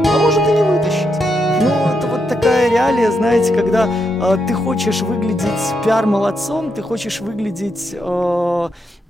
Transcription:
0.04 D#3 G#4
0.45 A3
0.83 F#3
1.21 F#4
1.60 A2 G#4
2.02 A3
2.42 F#2 A#4
2.88 A#3
3.31 F#3
3.81 C#4
4.30 C#3
4.84 A#3
5.39 C#3 E3
5.43 D#4 G#4 C#5

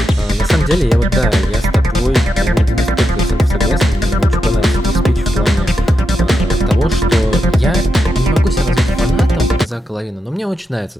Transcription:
0.09 F3 C4, kick, closed hi-hat, crash
0.19 F1, closed hi-hat
0.29 F1 G#3 F5 C6, open hi-hat
0.40 F1 G3, cross-stick, closed hi-hat
0.50 G3, kick, snare, closed hi-hat
0.60 F1 F3, closed hi-hat
0.67 F1 F3 F4, cross-stick, open hi-hat
0.81 F1, closed hi-hat
0.92 G#3, kick, closed hi-hat
1.02 F1 G3, closed hi-hat
1.12 F1 G3, cross-stick, open hi-hat
1.23 F1 F3, closed hi-hat
1.33 F3, kick, snare, closed hi-hat
1.43 F1, cross-stick, closed hi-hat
1.54 F1 G#3, open hi-hat
1.64 F1 G3, closed hi-hat
1.74 G3, kick, closed hi-hat
1.85 F1 F3, cross-stick, closed hi-hat
1.95 F1 F3, open hi-hat
2.05 F1, closed hi-hat
2.16 G#3, kick, cross-stick, snare, closed hi-hat
2.26 D#1 G3, closed hi-hat
2.36 D#1 G3, open hi-hat
2.47 D#1 F3, closed hi-hat
2.57 F3, kick, cross-stick, closed hi-hat
2.67 A#1, closed hi-hat
2.78 A#1 G#3, open hi-hat
2.88 A#1 G3, cross-stick, closed hi-hat
2.98 G3, kick, snare, open hi-hat
3.09 D#1 F3, closed hi-hat
3.19 D#1 F3, open hi-hat
3.29 D#1, cross-stick, closed hi-hat
3.40 G#3, kick, closed hi-hat
3.50 F1 G3, closed hi-hat
3.60 F1 G3, cross-stick, open hi-hat
3.71 F1 F3, closed hi-hat
3.81 F3, kick, snare, closed hi-hat
3.92 F1, closed hi-hat
4.02 F1 G#3, cross-stick, open hi-hat
4.12 F1 G3, closed hi-hat
4.23 G3, kick, closed hi-hat
4.33 F1 F3, cross-stick, closed hi-hat
4.43 F1 F3, open hi-hat
4.54 F1, closed hi-hat
4.64 G#3, kick, snare, closed hi-hat
4.74 F1 G3, cross-stick, closed hi-hat
4.85 F1 G3, open hi-hat
4.95 F1 F3, closed hi-hat
5.05 F3, kick, cross-stick, closed hi-hat
5.16 F1, closed hi-hat
5.26 F1 G#3, open hi-hat
5.36 F1 G3, closed hi-hat
5.47 G3, kick, cross-stick, snare, closed hi-hat
5.57 D#1 F3, closed hi-hat
5.67 D#1 F3, open hi-hat
5.78 D#1, cross-stick, closed hi-hat
5.88 G#3, kick, closed hi-hat
5.98 A#1 G3, closed hi-hat
6.09 A#1 G3, open hi-hat
6.19 A#1 F3, cross-stick, closed hi-hat
6.29 C4, kick, snare, open hi-hat
6.40 D#1 F3, closed hi-hat
6.50 D#1 D#3, cross-stick, open hi-hat
6.61 D#1 G3, closed hi-hat
6.65 G5
6.71 F3, kick, closed hi-hat
6.81 F1 F3, closed hi-hat
6.92 F1 G#3, open hi-hat
7.02 F1 G3, cross-stick, closed hi-hat
7.12 G3, kick, snare, closed hi-hat
7.23 F1, closed hi-hat
7.33 F1 F3, cross-stick, open hi-hat
7.43 F1 F3, closed hi-hat
7.54 G#3, kick, closed hi-hat
7.64 F1 G3, closed hi-hat
7.74 F1 G3, cross-stick, open hi-hat
7.85 F1, closed hi-hat
7.95 F3, kick, snare, closed hi-hat
8.05 F1 F3, cross-stick, closed hi-hat
8.16 F1 G#3, open hi-hat
8.26 F1 G3, closed hi-hat
8.36 G3, kick, closed hi-hat
8.47 F1, cross-stick, closed hi-hat
8.57 F1 F3, open hi-hat
8.67 F1 F3, closed hi-hat
8.78 G#3, kick, cross-stick, snare, closed hi-hat
8.88 D#1 G3, closed hi-hat
8.98 D#1 G3, open hi-hat
9.09 D#1, closed hi-hat
9.19 F3, kick, cross-stick, closed hi-hat
9.29 A#1 F3, closed hi-hat
9.40 A#1 G#3, open hi-hat
9.50 A#1 G3, cross-stick, closed hi-hat
9.61 G3, kick, snare, open hi-hat

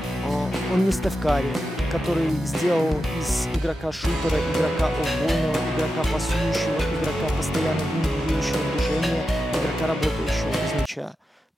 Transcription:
0.01 B1 B2 F#3 B3, open hi-hat
0.27 B2 F#3, snare, open hi-hat
0.52 B2 F#3 B3, snare, open hi-hat
0.77 B2 F#3, open hi-hat
0.91 B2, kick
1.02 B1 B2 F#3, kick, open hi-hat
1.27 B2 F#3 B3, kick, open hi-hat
1.53 B2 F#3, snare, open hi-hat
1.77 C#2 C#3 E3 G#3, kick, open hi-hat
2.03 C#3 E3 G#3, open hi-hat
2.29 C#3 E3, open hi-hat
2.53 C#3 E3 G#3, snare, open hi-hat
2.79 C#3 E3, open hi-hat
2.91 C#2, kick
3.04 B1 B2 F#3 B3, kick, open hi-hat
3.28 B1 B2 F#3 B3, kick, open hi-hat
3.54 kick, crash
4.03 C#2 C#3 E3 G#3 C#4 E4 G#4 C#5, kick, crash
4.08 G#4
4.29 E2 G#3 C#4 E4 G#4 B4 C#5, kick, ride
4.53 E3 G#3 C#4 E4 G#4 C#5, snare, ride
4.79 B1 B2 F#3 B3 D#4 F#4 B4, kick, ride
4.93 snare
5.04 C#5, ride
5.28 B1 B3 D#4 F#4 D#5, kick, ride
5.53 B2 F#3 B3 D#4 F#4 B4, snare, ride
5.79 snare, ride
6.04 A1 A2 E3 A3 C#4 E4 A4, kick, ride
6.27 A1 A3 C#4 E4 G#4 A4 C#5, kick, ride
6.53 E3 A3 C#4 E4 A4, snare, ride
6.79 E2 A3 C#4 A4 B4, kick, ride
6.93 snare
7.02 F#1 F#2 C#3 F#3 A3 C#4 F#4 A4, ride
7.28 F#1 F#3 A3 C#4 F#4, kick, ride
7.53 F#2 C#3 F#3 A3 C#4 F#4 A4, snare, ride
7.79 snare, ride
8.03 C#2 C#3 E3 G#3 C#4 E4 G#4, kick, ride
8.27 C#2 G#3 C#4 E4 G#4 B4, kick, ride
8.53 E3 G#3 C#4 E4 G#4, snare, ride
8.77 B1 B2 F#3 B3 D#4 F#4 B4, kick, crash
8.92 snare
9.02 C#5
9.27 B1 B3 D#4 F#4 D#5, kick, ride
9.53 B2 F#3 B3 D#4 F#4 G#4, snare, ride
9.78 ride
10.02 A1 A2 E3 A3 C#4 E4 A4 C#5, kick, ride
10.26 A1 A3 C#4 E4 A4 C#5 D#5, kick, ride
10.51 E3 A3 C#4 E4 A4 C#5 D#5, snare, ride
10.78 G#1 A3 C#4 A4, kick, ride

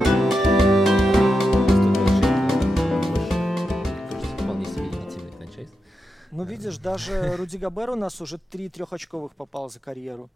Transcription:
0.05 C3 G3 B3 E4 G4 B4, kick, cross-stick, ride
0.31 D5, cross-stick, ride
0.44 G3 B3 E4, kick, ride
0.59 G2 G3, kick, cross-stick, ride
0.86 G3 B3 E4 C5, cross-stick, ride
0.99 kick, ride
1.14 C3 G3 E4, kick, cross-stick, ride
1.40 cross-stick, ride
1.52 G3 B3 E4, kick, ride
1.68 G2 G3 F4, kick, cross-stick, ride
1.94 G3 B3 E4, ride
2.06 G3, kick, cross-stick, ride
2.22 C3 E3 B3 D4, kick, cross-stick, ride
2.49 E3 B3 D4, cross-stick, ride
2.60 G3, kick, ride
2.76 G2 E3, kick, cross-stick, ride
2.90 E3 B3 D4
3.03 cross-stick, ride
3.15 A3 E4 G4, kick, ride
3.30 F3, kick, cross-stick, ride
3.57 cross-stick, ride
3.68 F3 A3 E4 G4, kick, ride
3.85 C3, kick, cross-stick, ride
4.10 A3 E4 G4, ride
4.22 C3, kick, cross-stick, ride
4.38 G2 F3 G3 A3 C4, kick, cross-stick, ride
4.64 F3 A3 C4, cross-stick, ride
4.76 D3, kick, ride
4.92 D3 F3, kick, cross-stick, ride
5.06 F3 A3 C4
5.19 cross-stick, ride
5.32 E3 B3 D4, kick, ride
5.47 G#2 G#3, kick, cross-stick, ride
5.73 cross-stick, ride
5.85 E3 G#3 B3 D4, kick, ride
6.01 G#2 B2, kick, cross-stick, ride
6.27 E3 B3 D4, ride
6.39 B2, kick, cross-stick, ride

